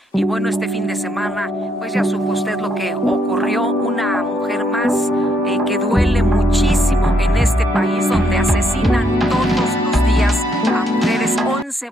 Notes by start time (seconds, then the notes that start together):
0.14 G3 D4 E5 F#5 D6, darbuka tek
0.22 F#4
0.39 darbuka tek
0.53 darbuka tek
0.74 darbuka tek
0.89 darbuka tek
1.11 darbuka tek
1.25 darbuka tek
1.47 darbuka tek
1.62 darbuka tek
1.84 darbuka tek
1.95 G3, darbuka tek
1.99 D4
2.03 F#4
2.20 darbuka tek
2.34 darbuka tek
2.56 darbuka tek
2.70 darbuka tek
2.92 darbuka tek
3.03 B3 D4 B4 A5
3.07 G4, darbuka tek
3.28 darbuka tek
3.43 darbuka tek
3.64 darbuka tek
3.79 darbuka tek
4.00 darbuka tek
4.14 darbuka tek
4.37 darbuka tek
4.50 darbuka tek
4.73 darbuka tek
4.84 B3, darbuka tek
4.89 D4
4.93 G4
5.10 darbuka tek
5.24 darbuka tek
5.45 darbuka tek
5.60 darbuka tek
5.81 darbuka tek
5.93 E1 G3 E5 F#5 D6, kick, closed hi-hat, darbuka tek
5.97 D4
6.01 F#4
6.17 snare, darbuka tek
6.32 closed hi-hat, darbuka tek
6.53 closed hi-hat, darbuka tek
6.67 snare, closed hi-hat, darbuka tek
6.89 snare, darbuka tek
7.04 snare, closed hi-hat, darbuka tek
7.25 snare, darbuka tek
7.40 B1, kick, closed hi-hat, darbuka tek
7.62 darbuka tek
7.74 G3, closed hi-hat, darbuka tek
7.78 D4 F#4
7.98 darbuka tek
8.12 E1, snare, closed hi-hat, darbuka tek
8.34 closed hi-hat, darbuka tek
8.48 kick, closed hi-hat, darbuka tek
8.70 darbuka tek
8.82 G1 A3 B3 A5 B5, kick, closed hi-hat, darbuka tek
8.90 F#4
9.06 darbuka tek
9.21 snare, closed hi-hat, darbuka tek
9.31 snare, closed hi-hat
9.42 snare, closed hi-hat, darbuka tek
9.49 snare, closed hi-hat
9.57 snare, closed hi-hat, darbuka tek
9.79 darbuka tek
9.93 B1, closed hi-hat, darbuka tek
10.16 snare, darbuka tek
10.29 closed hi-hat, darbuka tek
10.51 snare, darbuka tek
10.63 A3 B3, closed hi-hat
10.67 F#4, darbuka tek
10.86 closed hi-hat, darbuka tek
11.01 snare, open hi-hat, darbuka tek
11.23 snare, darbuka tek
11.38 closed hi-hat, darbuka tek
11.59 darbuka tek